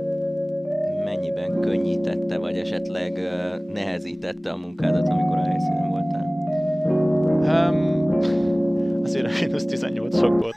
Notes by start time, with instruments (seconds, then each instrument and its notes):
Already playing: tine electric piano D#3 F#3 A#3 C#4 F4, vibraphone C#5
0.65 vibraphone D5
0.71 vibraphone D#5
1.12 vibraphone C#5
1.48 tine electric piano F3 G#3
1.53 tine electric piano A#3 C#4
1.57 tine electric piano F4
4.79 tine electric piano D#3 F#3 A#3 C#4
4.84 tine electric piano D#4, vibraphone D#5
4.90 tine electric piano F3
5.07 vibraphone F#5
5.59 vibraphone F#5
5.66 vibraphone F5
6.47 vibraphone D#5
6.86 tine electric piano D#3 F#3 A#3 C#4
6.90 tine electric piano F#4
7.26 tine electric piano D#3 F#3 A#3 C#4
7.31 tine electric piano D#4
8.08 tine electric piano F3 G#3 A#3 C#4
8.12 tine electric piano F4, vibraphone C#5
10.14 tine electric piano F3 G#3 A#3 C#4
10.18 tine electric piano F4